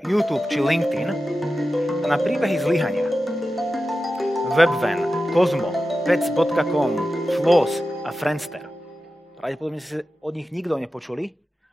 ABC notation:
X:1
M:12/8
L:1/8
Q:3/8=130
K:Gmix
V:1 name="Kalimba"
z e d2 e c2 E F2 D B- | B d c2 d B2 B c2 A f- | f a g2 a f2 F G2 E c- | c e d2 e c2 F G2 E c- |
c z8 z3 | z12 |]
V:2 name="Kalimba" clef=bass
G,2 z D2 z D,2 z D,2 z | F,2 z C2 z A,2 z A,2 z | C2 z G2 z E,2 z E,2 z | G,2 z D2 z E,2 z E,2 z |
[G,Gg]12- | [G,Gg]12 |]